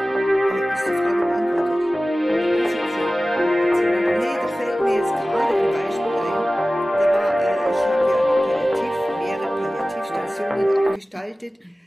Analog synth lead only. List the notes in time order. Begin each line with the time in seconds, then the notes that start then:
Already playing: G4
0.51 G4
0.87 F4
1.93 D#4
2.29 F4
2.79 D#4
3.36 F4
4.79 G4
5.33 A#4
5.51 G4
6.04 A#4
6.22 A#4
6.57 D5
7.65 C5
8.72 A#4
10.51 G4